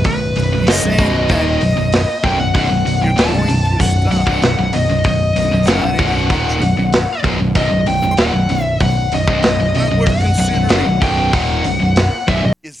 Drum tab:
HH |o-o-o-o-o-o-o-o-|o-o-o-o-o-o-o-o-|o-o-o-o-o-o-o-o-|o-o-o-o-o-o-o-o-|
SD |----o-------o---|----o-------o---|----o-------o---|----o-------o---|
BD |o-----o-o-----o-|o-------o--o----|o-----o-o-----o-|o-------o--o----|

HH |o-o-o-o-o-o-o-o-|
SD |----o-------o---|
BD |o-----o-o-----o-|